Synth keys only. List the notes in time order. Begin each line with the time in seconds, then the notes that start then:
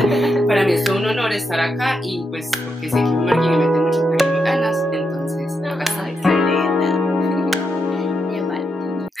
0.00 B2 B3 D#4
0.05 G#4
2.92 B2 B3 D#4 G#4
3.33 E3 D#4 F#4
3.39 G#4
6.24 F#3 C#4 D#4 E4
6.29 G#4 A#4